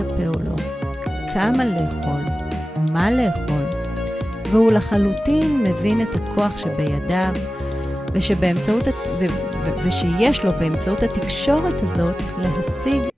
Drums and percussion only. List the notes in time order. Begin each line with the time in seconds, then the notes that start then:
0.09 closed hi-hat
0.34 kick, closed hi-hat
0.46 closed hi-hat
0.58 snare, closed hi-hat
0.82 kick, closed hi-hat
0.94 closed hi-hat
1.06 kick, closed hi-hat
1.30 closed hi-hat
1.43 closed hi-hat
1.54 snare, closed hi-hat
1.78 closed hi-hat
1.91 closed hi-hat
2.03 closed hi-hat
2.27 kick, closed hi-hat
2.39 closed hi-hat
2.51 snare, closed hi-hat
2.76 closed hi-hat
2.87 closed hi-hat
3.00 kick, closed hi-hat
3.24 closed hi-hat
3.36 closed hi-hat
3.48 snare, closed hi-hat
3.72 closed hi-hat
3.85 closed hi-hat
3.96 closed hi-hat
4.21 kick, closed hi-hat
4.33 closed hi-hat
4.45 snare, closed hi-hat
4.69 closed hi-hat
4.81 closed hi-hat
4.93 kick, closed hi-hat
5.17 closed hi-hat
5.30 closed hi-hat
5.41 snare, closed hi-hat
5.66 closed hi-hat
5.78 closed hi-hat
5.90 closed hi-hat
6.14 kick, closed hi-hat
6.26 closed hi-hat
6.39 snare, closed hi-hat
6.63 closed hi-hat
6.75 closed hi-hat
6.87 kick, closed hi-hat
7.11 closed hi-hat
7.23 closed hi-hat
7.35 snare, closed hi-hat
7.59 closed hi-hat
7.72 closed hi-hat
7.84 closed hi-hat
8.08 kick, closed hi-hat
8.20 closed hi-hat
8.32 snare, closed hi-hat
8.44 snare
8.56 snare, closed hi-hat
8.68 snare, closed hi-hat
8.80 kick, closed hi-hat, crash
9.05 closed hi-hat
9.17 closed hi-hat
9.29 snare, closed hi-hat
9.53 closed hi-hat
9.65 closed hi-hat
9.77 closed hi-hat
10.02 kick, closed hi-hat
10.14 closed hi-hat
10.26 snare, closed hi-hat
10.50 closed hi-hat
10.62 closed hi-hat
10.74 kick, closed hi-hat
10.98 closed hi-hat
11.10 closed hi-hat
11.22 snare, closed hi-hat
11.46 closed hi-hat
11.59 closed hi-hat
11.71 closed hi-hat
11.95 kick, closed hi-hat
12.07 closed hi-hat
12.19 snare, closed hi-hat
12.43 closed hi-hat
12.55 closed hi-hat
12.68 kick, closed hi-hat
12.92 closed hi-hat
13.04 closed hi-hat